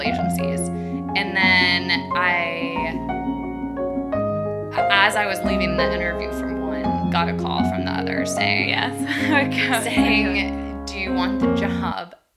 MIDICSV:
0, 0, Header, 1, 2, 480
1, 0, Start_track
1, 0, Key_signature, -5, "major"
1, 0, Tempo, 687285
1, 46, Time_signature, 2, 2, 24, 8
1, 1485, Tempo, 668151
1, 4365, Tempo, 723764
1, 5325, Tempo, 802139
1, 6765, Tempo, 720288
1, 7725, Tempo, 785340
1, 8026, End_track
2, 0, Start_track
2, 0, Title_t, "Grand piano"
2, 0, Program_c, 0, 0
2, 0, Control_c, 0, 64, 127
2, 35, Note_on_c, 0, 77, 68
2, 40, Note_on_c, 0, 41, 44
2, 60, Control_c, 0, 64, 0
2, 77, Note_on_c, 0, 78, 57
2, 88, Note_off_c, 0, 77, 0
2, 131, Note_on_c, 0, 77, 71
2, 133, Note_off_c, 0, 78, 0
2, 158, Note_on_c, 0, 53, 29
2, 168, Control_c, 0, 64, 127
2, 272, Note_on_c, 0, 73, 70
2, 281, Note_on_c, 0, 68, 38
2, 284, Note_off_c, 0, 77, 0
2, 357, Note_off_c, 0, 53, 0
2, 403, Note_on_c, 0, 65, 31
2, 477, Note_off_c, 0, 68, 0
2, 516, Note_on_c, 0, 68, 33
2, 597, Note_off_c, 0, 65, 0
2, 643, Note_on_c, 0, 61, 33
2, 712, Note_off_c, 0, 68, 0
2, 757, Note_off_c, 0, 73, 0
2, 759, Note_on_c, 0, 80, 63
2, 766, Note_on_c, 0, 68, 33
2, 836, Note_off_c, 0, 61, 0
2, 882, Note_on_c, 0, 65, 36
2, 959, Note_off_c, 0, 68, 0
2, 977, Note_off_c, 0, 41, 0
2, 990, Note_on_c, 0, 82, 75
2, 999, Note_on_c, 0, 42, 43
2, 1004, Note_off_c, 0, 80, 0
2, 1005, Note_off_c, 0, 65, 0
2, 1021, Control_c, 0, 64, 0
2, 1124, Note_on_c, 0, 49, 31
2, 1149, Control_c, 0, 64, 127
2, 1252, Note_on_c, 0, 66, 39
2, 1319, Note_off_c, 0, 49, 0
2, 1366, Note_on_c, 0, 61, 37
2, 1440, Note_off_c, 0, 66, 0
2, 1472, Note_on_c, 0, 84, 83
2, 1476, Note_off_c, 0, 82, 0
2, 1476, Note_on_c, 0, 73, 46
2, 1555, Note_off_c, 0, 61, 0
2, 1603, Note_on_c, 0, 78, 40
2, 1670, Note_off_c, 0, 73, 0
2, 1710, Note_on_c, 0, 73, 41
2, 1791, Note_off_c, 0, 78, 0
2, 1834, Note_on_c, 0, 61, 41
2, 1903, Note_off_c, 0, 73, 0
2, 1923, Note_off_c, 0, 42, 0
2, 1939, Note_on_c, 0, 82, 77
2, 1948, Note_on_c, 0, 34, 46
2, 1949, Note_off_c, 0, 84, 0
2, 1954, Note_off_c, 0, 61, 0
2, 1968, Control_c, 0, 64, 0
2, 2067, Note_on_c, 0, 49, 30
2, 2090, Control_c, 0, 64, 127
2, 2176, Note_on_c, 0, 78, 87
2, 2183, Note_off_c, 0, 82, 0
2, 2186, Note_on_c, 0, 66, 42
2, 2260, Note_off_c, 0, 49, 0
2, 2305, Note_on_c, 0, 61, 37
2, 2380, Note_off_c, 0, 66, 0
2, 2421, Note_on_c, 0, 66, 46
2, 2502, Note_off_c, 0, 61, 0
2, 2554, Note_on_c, 0, 61, 36
2, 2622, Note_off_c, 0, 66, 0
2, 2663, Note_on_c, 0, 73, 72
2, 2669, Note_off_c, 0, 78, 0
2, 2676, Note_on_c, 0, 66, 45
2, 2750, Note_off_c, 0, 61, 0
2, 2798, Note_on_c, 0, 61, 44
2, 2873, Note_off_c, 0, 66, 0
2, 2889, Note_off_c, 0, 34, 0
2, 2915, Note_off_c, 0, 73, 0
2, 2920, Note_on_c, 0, 75, 91
2, 2921, Note_off_c, 0, 61, 0
2, 2930, Note_on_c, 0, 44, 51
2, 2934, Control_c, 0, 64, 0
2, 3044, Note_on_c, 0, 51, 31
2, 3059, Control_c, 0, 64, 127
2, 3154, Note_on_c, 0, 68, 53
2, 3235, Note_off_c, 0, 51, 0
2, 3278, Note_on_c, 0, 63, 44
2, 3349, Note_off_c, 0, 68, 0
2, 3387, Note_on_c, 0, 77, 98
2, 3398, Note_on_c, 0, 72, 53
2, 3400, Note_off_c, 0, 75, 0
2, 3470, Note_off_c, 0, 63, 0
2, 3513, Note_on_c, 0, 63, 45
2, 3590, Note_off_c, 0, 72, 0
2, 3645, Note_on_c, 0, 72, 43
2, 3707, Note_off_c, 0, 63, 0
2, 3770, Note_on_c, 0, 63, 44
2, 3833, Note_off_c, 0, 72, 0
2, 3853, Note_off_c, 0, 44, 0
2, 3864, Note_on_c, 0, 36, 62
2, 3871, Note_off_c, 0, 77, 0
2, 3878, Note_on_c, 0, 75, 88
2, 3883, Note_off_c, 0, 63, 0
2, 3891, Control_c, 0, 64, 0
2, 3999, Note_on_c, 0, 51, 35
2, 4012, Control_c, 0, 64, 127
2, 4112, Note_on_c, 0, 72, 91
2, 4117, Note_off_c, 0, 75, 0
2, 4117, Note_on_c, 0, 68, 54
2, 4192, Note_off_c, 0, 51, 0
2, 4240, Note_on_c, 0, 63, 43
2, 4315, Note_off_c, 0, 68, 0
2, 4371, Note_on_c, 0, 68, 52
2, 4436, Note_off_c, 0, 63, 0
2, 4487, Note_on_c, 0, 60, 40
2, 4557, Note_off_c, 0, 68, 0
2, 4600, Note_off_c, 0, 72, 0
2, 4606, Note_on_c, 0, 68, 43
2, 4675, Note_off_c, 0, 60, 0
2, 4721, Note_on_c, 0, 63, 50
2, 4794, Note_off_c, 0, 68, 0
2, 4806, Note_off_c, 0, 36, 0
2, 4833, Note_on_c, 0, 80, 104
2, 4839, Note_off_c, 0, 63, 0
2, 4843, Note_on_c, 0, 41, 63
2, 4850, Control_c, 0, 64, 0
2, 4955, Control_c, 0, 64, 127
2, 4962, Note_on_c, 0, 53, 35
2, 5076, Note_on_c, 0, 68, 52
2, 5153, Note_off_c, 0, 53, 0
2, 5199, Note_on_c, 0, 65, 47
2, 5274, Note_off_c, 0, 68, 0
2, 5313, Note_off_c, 0, 41, 0
2, 5322, Note_off_c, 0, 80, 0
2, 5323, Note_on_c, 0, 78, 83
2, 5325, Note_off_c, 0, 65, 0
2, 5332, Note_on_c, 0, 42, 57
2, 5339, Control_c, 0, 64, 0
2, 5443, Note_on_c, 0, 49, 36
2, 5456, Control_c, 0, 64, 127
2, 5559, Note_on_c, 0, 70, 41
2, 5632, Note_off_c, 0, 49, 0
2, 5675, Note_on_c, 0, 75, 71
2, 5678, Note_off_c, 0, 78, 0
2, 5680, Note_on_c, 0, 61, 40
2, 5752, Note_off_c, 0, 70, 0
2, 5791, Note_off_c, 0, 42, 0
2, 5795, Note_on_c, 0, 77, 68
2, 5800, Note_off_c, 0, 75, 0
2, 5802, Note_off_c, 0, 61, 0
2, 5803, Note_on_c, 0, 44, 49
2, 5816, Control_c, 0, 64, 0
2, 5928, Note_on_c, 0, 49, 34
2, 5940, Control_c, 0, 64, 127
2, 6055, Note_on_c, 0, 68, 49
2, 6122, Note_off_c, 0, 49, 0
2, 6169, Note_on_c, 0, 61, 37
2, 6245, Note_off_c, 0, 68, 0
2, 6275, Note_off_c, 0, 44, 0
2, 6284, Note_on_c, 0, 60, 74
2, 6289, Note_off_c, 0, 61, 0
2, 6289, Note_on_c, 0, 44, 48
2, 6301, Control_c, 0, 64, 0
2, 6407, Note_on_c, 0, 51, 35
2, 6429, Control_c, 0, 64, 127
2, 6527, Note_off_c, 0, 77, 0
2, 6530, Note_on_c, 0, 68, 40
2, 6603, Note_off_c, 0, 51, 0
2, 6650, Note_on_c, 0, 63, 43
2, 6720, Note_off_c, 0, 68, 0
2, 6749, Note_on_c, 0, 37, 59
2, 6751, Note_off_c, 0, 44, 0
2, 6752, Note_on_c, 0, 61, 95
2, 6754, Note_on_c, 0, 77, 48
2, 6754, Note_on_c, 0, 80, 50
2, 6755, Note_on_c, 0, 73, 48
2, 6763, Note_off_c, 0, 60, 0
2, 6765, Note_off_c, 0, 63, 0
2, 6776, Control_c, 0, 64, 0
2, 6897, Control_c, 0, 64, 127
2, 7480, Note_off_c, 0, 61, 0
2, 7484, Note_on_c, 0, 60, 90
2, 7689, Note_off_c, 0, 37, 0
2, 7692, Note_off_c, 0, 73, 0
2, 7692, Note_off_c, 0, 77, 0
2, 7692, Note_off_c, 0, 80, 0
2, 7713, Note_on_c, 0, 41, 60
2, 7717, Note_on_c, 0, 58, 98
2, 7718, Note_on_c, 0, 73, 50
2, 7720, Note_on_c, 0, 80, 49
2, 7722, Note_on_c, 0, 85, 49
2, 7723, Note_off_c, 0, 60, 0
2, 7736, Control_c, 0, 64, 0
2, 7837, Control_c, 0, 64, 127
2, 8026, Note_off_c, 0, 41, 0
2, 8026, Note_off_c, 0, 58, 0
2, 8026, Note_off_c, 0, 73, 0
2, 8026, Note_off_c, 0, 80, 0
2, 8026, Note_off_c, 0, 85, 0
2, 8026, End_track
0, 0, End_of_file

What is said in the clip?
agencies, and then I, as I was leaving the interview from one, got a call from the other saying, Yes. Saying, "Do you want the job?"